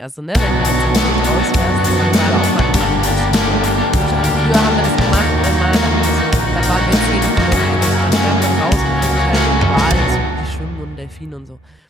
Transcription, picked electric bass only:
0, 0, Header, 1, 2, 480
1, 0, Start_track
1, 0, Key_signature, 2, "minor"
1, 0, Tempo, 597610
1, 280, Time_signature, 4, 2, 24, 8
1, 9473, End_track
2, 0, Start_track
2, 0, Title_t, "Picked electric bass"
2, 0, Program_c, 0, 34
2, 280, Note_on_c, 0, 35, 90
2, 1134, Note_off_c, 0, 35, 0
2, 1241, Note_on_c, 0, 42, 92
2, 1988, Note_off_c, 0, 42, 0
2, 2081, Note_on_c, 0, 35, 89
2, 2187, Note_off_c, 0, 35, 0
2, 2203, Note_on_c, 0, 31, 85
2, 3057, Note_off_c, 0, 31, 0
2, 3162, Note_on_c, 0, 38, 87
2, 3910, Note_off_c, 0, 38, 0
2, 4005, Note_on_c, 0, 34, 74
2, 4121, Note_off_c, 0, 34, 0
2, 4121, Note_on_c, 0, 39, 91
2, 4978, Note_off_c, 0, 39, 0
2, 5084, Note_on_c, 0, 34, 88
2, 5833, Note_off_c, 0, 34, 0
2, 5919, Note_on_c, 0, 41, 87
2, 6029, Note_off_c, 0, 41, 0
2, 6042, Note_on_c, 0, 42, 90
2, 6899, Note_off_c, 0, 42, 0
2, 7000, Note_on_c, 0, 37, 89
2, 7750, Note_off_c, 0, 37, 0
2, 7840, Note_on_c, 0, 36, 78
2, 7950, Note_off_c, 0, 36, 0
2, 7959, Note_on_c, 0, 35, 86
2, 8185, Note_off_c, 0, 35, 0
2, 9473, End_track
0, 0, End_of_file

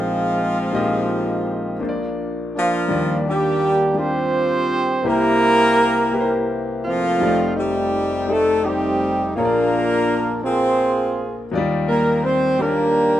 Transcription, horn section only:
0, 0, Header, 1, 2, 480
1, 0, Start_track
1, 0, Key_signature, -3, "major"
1, 0, Tempo, 719424
1, 482, Time_signature, 6, 3, 24, 8
1, 8804, End_track
2, 0, Start_track
2, 0, Title_t, "Horn section"
2, 0, Program_c, 0, 61
2, 0, Note_on_c, 0, 53, 74
2, 0, Note_on_c, 0, 56, 62
2, 0, Note_on_c, 0, 60, 62
2, 0, Note_on_c, 0, 65, 81
2, 1414, Note_off_c, 0, 56, 0
2, 1416, Note_off_c, 0, 60, 0
2, 1450, Note_off_c, 0, 53, 0
2, 1450, Note_off_c, 0, 65, 0
2, 1700, Note_on_c, 0, 62, 56
2, 1701, Note_on_c, 0, 58, 58
2, 1715, Note_on_c, 0, 53, 78
2, 1715, Note_on_c, 0, 65, 85
2, 2152, Note_off_c, 0, 53, 0
2, 2152, Note_off_c, 0, 65, 0
2, 2174, Note_off_c, 0, 58, 0
2, 2176, Note_off_c, 0, 62, 0
2, 2182, Note_on_c, 0, 58, 72
2, 2184, Note_on_c, 0, 62, 74
2, 2192, Note_on_c, 0, 55, 87
2, 2192, Note_on_c, 0, 67, 95
2, 2641, Note_off_c, 0, 55, 0
2, 2641, Note_off_c, 0, 67, 0
2, 2646, Note_on_c, 0, 65, 77
2, 2649, Note_on_c, 0, 67, 77
2, 2662, Note_on_c, 0, 60, 96
2, 2662, Note_on_c, 0, 72, 104
2, 2866, Note_off_c, 0, 58, 0
2, 2866, Note_off_c, 0, 62, 0
2, 3337, Note_off_c, 0, 65, 0
2, 3339, Note_off_c, 0, 67, 0
2, 3371, Note_on_c, 0, 64, 84
2, 3372, Note_off_c, 0, 60, 0
2, 3372, Note_off_c, 0, 72, 0
2, 3378, Note_on_c, 0, 58, 103
2, 3378, Note_on_c, 0, 67, 80
2, 3378, Note_on_c, 0, 70, 112
2, 4362, Note_off_c, 0, 64, 0
2, 4365, Note_off_c, 0, 67, 0
2, 4392, Note_off_c, 0, 58, 0
2, 4392, Note_off_c, 0, 70, 0
2, 4567, Note_on_c, 0, 57, 71
2, 4570, Note_on_c, 0, 53, 85
2, 4570, Note_on_c, 0, 65, 93
2, 4571, Note_on_c, 0, 60, 67
2, 5019, Note_off_c, 0, 53, 0
2, 5019, Note_off_c, 0, 65, 0
2, 5045, Note_off_c, 0, 60, 0
2, 5049, Note_on_c, 0, 55, 90
2, 5049, Note_on_c, 0, 63, 71
2, 5049, Note_on_c, 0, 67, 97
2, 5053, Note_on_c, 0, 60, 68
2, 5257, Note_off_c, 0, 57, 0
2, 5525, Note_off_c, 0, 55, 0
2, 5525, Note_off_c, 0, 67, 0
2, 5533, Note_on_c, 0, 57, 89
2, 5533, Note_on_c, 0, 69, 96
2, 5738, Note_off_c, 0, 63, 0
2, 5740, Note_off_c, 0, 60, 0
2, 5761, Note_on_c, 0, 55, 80
2, 5761, Note_on_c, 0, 67, 86
2, 5764, Note_on_c, 0, 63, 65
2, 5766, Note_on_c, 0, 60, 63
2, 5767, Note_off_c, 0, 57, 0
2, 5767, Note_off_c, 0, 69, 0
2, 6215, Note_off_c, 0, 63, 0
2, 6216, Note_off_c, 0, 60, 0
2, 6241, Note_off_c, 0, 55, 0
2, 6241, Note_off_c, 0, 67, 0
2, 6242, Note_on_c, 0, 58, 92
2, 6242, Note_on_c, 0, 70, 100
2, 6244, Note_on_c, 0, 65, 71
2, 6249, Note_on_c, 0, 62, 75
2, 6934, Note_off_c, 0, 58, 0
2, 6934, Note_off_c, 0, 70, 0
2, 6935, Note_off_c, 0, 65, 0
2, 6938, Note_off_c, 0, 62, 0
2, 6966, Note_on_c, 0, 60, 78
2, 6966, Note_on_c, 0, 72, 85
2, 6971, Note_on_c, 0, 68, 65
2, 6973, Note_on_c, 0, 65, 66
2, 7503, Note_off_c, 0, 60, 0
2, 7503, Note_off_c, 0, 72, 0
2, 7659, Note_off_c, 0, 68, 0
2, 7660, Note_off_c, 0, 65, 0
2, 7928, Note_on_c, 0, 58, 72
2, 7928, Note_on_c, 0, 70, 79
2, 8148, Note_off_c, 0, 58, 0
2, 8148, Note_off_c, 0, 70, 0
2, 8166, Note_on_c, 0, 60, 74
2, 8166, Note_on_c, 0, 72, 81
2, 8400, Note_on_c, 0, 62, 68
2, 8400, Note_on_c, 0, 67, 70
2, 8403, Note_off_c, 0, 60, 0
2, 8403, Note_off_c, 0, 72, 0
2, 8405, Note_on_c, 0, 58, 82
2, 8405, Note_on_c, 0, 70, 89
2, 8804, Note_off_c, 0, 58, 0
2, 8804, Note_off_c, 0, 62, 0
2, 8804, Note_off_c, 0, 67, 0
2, 8804, Note_off_c, 0, 70, 0
2, 8804, End_track
0, 0, End_of_file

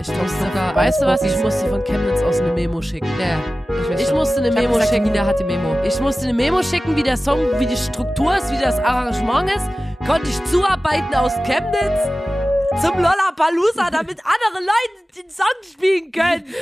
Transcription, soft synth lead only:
0, 0, Header, 1, 2, 480
1, 0, Start_track
1, 0, Tempo, 451128
1, 85, Time_signature, 4, 2, 24, 8
1, 13988, End_track
2, 0, Start_track
2, 0, Title_t, "Soft synth lead"
2, 0, Program_c, 0, 80
2, 803, Note_on_c, 0, 75, 109
2, 878, Note_off_c, 0, 75, 0
2, 968, Note_on_c, 0, 75, 79
2, 1044, Note_on_c, 0, 73, 113
2, 1060, Note_off_c, 0, 75, 0
2, 1768, Note_on_c, 0, 71, 99
2, 1783, Note_off_c, 0, 73, 0
2, 3206, Note_off_c, 0, 71, 0
2, 3922, Note_on_c, 0, 70, 98
2, 4162, Note_on_c, 0, 73, 101
2, 4178, Note_off_c, 0, 70, 0
2, 4873, Note_off_c, 0, 73, 0
2, 4879, Note_on_c, 0, 75, 116
2, 5360, Note_on_c, 0, 73, 99
2, 5376, Note_off_c, 0, 75, 0
2, 5592, Note_off_c, 0, 73, 0
2, 5599, Note_on_c, 0, 73, 97
2, 6519, Note_off_c, 0, 73, 0
2, 7765, Note_on_c, 0, 71, 88
2, 8005, Note_on_c, 0, 75, 98
2, 8021, Note_off_c, 0, 71, 0
2, 8723, Note_on_c, 0, 77, 103
2, 8739, Note_off_c, 0, 75, 0
2, 9203, Note_on_c, 0, 75, 97
2, 9219, Note_off_c, 0, 77, 0
2, 9445, Note_on_c, 0, 78, 107
2, 9461, Note_off_c, 0, 75, 0
2, 10405, Note_off_c, 0, 78, 0
2, 11607, Note_on_c, 0, 80, 109
2, 11715, Note_off_c, 0, 80, 0
2, 11847, Note_on_c, 0, 77, 106
2, 12565, Note_on_c, 0, 75, 96
2, 12581, Note_off_c, 0, 77, 0
2, 12810, Note_on_c, 0, 73, 97
2, 12826, Note_off_c, 0, 75, 0
2, 13528, Note_on_c, 0, 80, 108
2, 13544, Note_off_c, 0, 73, 0
2, 13765, Note_on_c, 0, 78, 94
2, 13781, Note_off_c, 0, 80, 0
2, 13988, Note_off_c, 0, 78, 0
2, 13988, End_track
0, 0, End_of_file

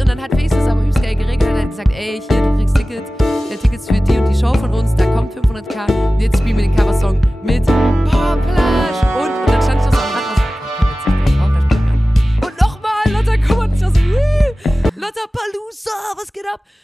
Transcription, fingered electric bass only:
0, 0, Header, 1, 2, 480
1, 0, Start_track
1, 0, Key_signature, 3, "minor"
1, 0, Tempo, 895522
1, 37, Time_signature, 4, 2, 24, 8
1, 7983, End_track
2, 0, Start_track
2, 0, Title_t, "Fingered electric bass"
2, 0, Program_c, 0, 33
2, 181, Note_on_c, 0, 28, 97
2, 275, Note_off_c, 0, 28, 0
2, 278, Note_on_c, 0, 30, 93
2, 504, Note_off_c, 0, 30, 0
2, 518, Note_on_c, 0, 28, 88
2, 874, Note_off_c, 0, 28, 0
2, 1238, Note_on_c, 0, 30, 97
2, 1465, Note_off_c, 0, 30, 0
2, 2097, Note_on_c, 0, 30, 97
2, 2193, Note_off_c, 0, 30, 0
2, 2198, Note_on_c, 0, 37, 97
2, 2424, Note_off_c, 0, 37, 0
2, 2438, Note_on_c, 0, 33, 88
2, 2794, Note_off_c, 0, 33, 0
2, 3158, Note_on_c, 0, 32, 87
2, 3385, Note_off_c, 0, 32, 0
2, 3400, Note_on_c, 0, 30, 95
2, 3858, Note_off_c, 0, 30, 0
2, 4016, Note_on_c, 0, 28, 96
2, 4113, Note_off_c, 0, 28, 0
2, 4120, Note_on_c, 0, 30, 89
2, 4346, Note_off_c, 0, 30, 0
2, 4359, Note_on_c, 0, 28, 86
2, 4715, Note_off_c, 0, 28, 0
2, 5083, Note_on_c, 0, 30, 87
2, 5308, Note_off_c, 0, 30, 0
2, 5942, Note_on_c, 0, 30, 100
2, 6037, Note_off_c, 0, 30, 0
2, 6042, Note_on_c, 0, 37, 87
2, 6268, Note_off_c, 0, 37, 0
2, 6281, Note_on_c, 0, 33, 87
2, 6637, Note_off_c, 0, 33, 0
2, 7003, Note_on_c, 0, 32, 82
2, 7229, Note_off_c, 0, 32, 0
2, 7244, Note_on_c, 0, 30, 102
2, 7701, Note_off_c, 0, 30, 0
2, 7866, Note_on_c, 0, 28, 99
2, 7960, Note_off_c, 0, 28, 0
2, 7983, End_track
0, 0, End_of_file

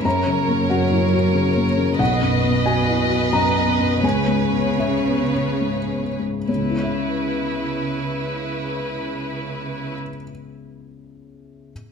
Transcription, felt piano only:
0, 0, Header, 1, 2, 480
1, 0, Start_track
1, 0, Tempo, 657174
1, 34, Time_signature, 3, 2, 24, 8
1, 2434, Tempo, 726392
1, 3394, Tempo, 817439
1, 3874, Tempo, 881057
1, 5794, Tempo, 860832
1, 7346, End_track
2, 0, Start_track
2, 0, Title_t, "Felt piano"
2, 0, Program_c, 0, 0
2, 0, Control_c, 0, 64, 127
2, 36, Note_on_c, 0, 42, 44
2, 39, Note_on_c, 0, 82, 62
2, 47, Control_c, 0, 64, 0
2, 148, Control_c, 0, 64, 127
2, 192, Note_on_c, 0, 49, 29
2, 352, Note_on_c, 0, 58, 34
2, 446, Note_off_c, 0, 49, 0
2, 484, Note_off_c, 0, 82, 0
2, 509, Note_on_c, 0, 78, 49
2, 514, Note_on_c, 0, 66, 40
2, 606, Note_off_c, 0, 58, 0
2, 670, Note_on_c, 0, 64, 28
2, 766, Note_off_c, 0, 66, 0
2, 827, Note_off_c, 0, 64, 0
2, 828, Note_on_c, 0, 66, 39
2, 982, Note_on_c, 0, 49, 33
2, 1079, Note_off_c, 0, 66, 0
2, 1140, Note_on_c, 0, 58, 35
2, 1190, Note_off_c, 0, 78, 0
2, 1235, Note_off_c, 0, 49, 0
2, 1296, Note_on_c, 0, 49, 34
2, 1395, Note_off_c, 0, 58, 0
2, 1432, Note_off_c, 0, 42, 0
2, 1455, Note_on_c, 0, 78, 67
2, 1457, Note_on_c, 0, 35, 41
2, 1458, Note_off_c, 0, 49, 0
2, 1472, Control_c, 0, 64, 0
2, 1586, Control_c, 0, 64, 127
2, 1622, Note_on_c, 0, 42, 34
2, 1783, Note_on_c, 0, 59, 35
2, 1880, Note_off_c, 0, 42, 0
2, 1913, Note_off_c, 0, 78, 0
2, 1941, Note_on_c, 0, 80, 60
2, 1945, Note_on_c, 0, 66, 40
2, 2041, Note_off_c, 0, 59, 0
2, 2108, Note_on_c, 0, 64, 29
2, 2203, Note_off_c, 0, 66, 0
2, 2268, Note_on_c, 0, 66, 33
2, 2270, Note_off_c, 0, 64, 0
2, 2403, Note_off_c, 0, 80, 0
2, 2431, Note_on_c, 0, 42, 32
2, 2432, Note_on_c, 0, 82, 64
2, 2525, Note_off_c, 0, 66, 0
2, 2579, Note_on_c, 0, 59, 33
2, 2677, Note_off_c, 0, 42, 0
2, 2735, Note_on_c, 0, 42, 29
2, 2831, Note_off_c, 0, 59, 0
2, 2869, Note_off_c, 0, 35, 0
2, 2870, Note_off_c, 0, 82, 0
2, 2894, Note_off_c, 0, 42, 0
2, 2896, Note_on_c, 0, 37, 36
2, 2903, Note_on_c, 0, 80, 53
2, 2910, Control_c, 0, 64, 0
2, 3020, Control_c, 0, 64, 127
2, 3056, Note_on_c, 0, 44, 26
2, 3219, Note_on_c, 0, 59, 26
2, 3324, Note_off_c, 0, 44, 0
2, 3369, Note_off_c, 0, 80, 0
2, 3389, Note_on_c, 0, 61, 32
2, 3400, Note_on_c, 0, 76, 37
2, 3485, Note_off_c, 0, 59, 0
2, 3552, Note_on_c, 0, 59, 22
2, 3643, Note_off_c, 0, 61, 0
2, 3710, Note_off_c, 0, 59, 0
2, 3711, Note_on_c, 0, 61, 25
2, 3879, Note_on_c, 0, 44, 22
2, 3968, Note_off_c, 0, 61, 0
2, 4031, Note_on_c, 0, 59, 22
2, 4094, Note_off_c, 0, 76, 0
2, 4131, Note_off_c, 0, 44, 0
2, 4194, Note_on_c, 0, 44, 22
2, 4290, Note_off_c, 0, 59, 0
2, 4330, Note_off_c, 0, 37, 0
2, 4353, Note_off_c, 0, 44, 0
2, 4354, Note_on_c, 0, 73, 33
2, 4355, Note_on_c, 0, 37, 26
2, 4365, Control_c, 0, 64, 0
2, 4393, Note_on_c, 0, 49, 25
2, 4429, Note_on_c, 0, 59, 24
2, 4469, Note_on_c, 0, 64, 24
2, 4488, Control_c, 0, 64, 127
2, 4499, Note_off_c, 0, 73, 0
2, 4507, Note_on_c, 0, 73, 24
2, 4546, Note_on_c, 0, 76, 22
2, 6248, Note_off_c, 0, 37, 0
2, 6287, Note_off_c, 0, 49, 0
2, 6324, Note_off_c, 0, 59, 0
2, 6365, Note_off_c, 0, 64, 0
2, 6403, Note_off_c, 0, 73, 0
2, 6444, Note_off_c, 0, 76, 0
2, 7243, Control_c, 0, 64, 0
2, 7346, End_track
0, 0, End_of_file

